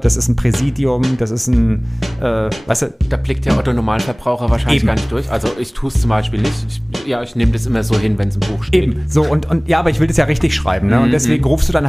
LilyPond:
<<
  \new Staff \with { instrumentName = "Fingered electric bass" } { \clef bass \time 3/4 \key c \mixolydian \tempo 4 = 122 bes,,2 r4 | bes,,2 r4 | c,2 r4 | c,2 r4 |
a,,2 r4 | a,,4. g,,8 a,,8 cis,8 | d,2 a,,4 | d,2 c,4 | }
  \new DrumStaff \with { instrumentName = "Drums" } \drummode { \time 3/4 <hh bd>4 <hh sn>4 <hh sn>4 | <hh bd>4 <hh sn>4 <hh sn>4 | <hh bd>4 <hh sn>4 <hh sn>4 | <hh bd>4 <hh sn>4 <hh sn>4 |
<hh bd>4 <hh sn>4 <hh sn>4 | <hh bd>4 <hh sn>4 <hh sn>4 | r4 r4 r4 | r4 r4 r4 | }
>>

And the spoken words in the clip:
das ist ein Präsidium, das ist ein, äh, weißt du. Da blickt der Otto Normalverbraucher wahrscheinlich eben. gar nicht durch. Also ich tue es zum Beispiel nicht. Ich, ja, ich nehme das immer so hin, wenn es im Buch steht. Eben, so und, und ja, aber ich will das ja richtig schreiben, ne? Und mhm. deswegen rufst du dann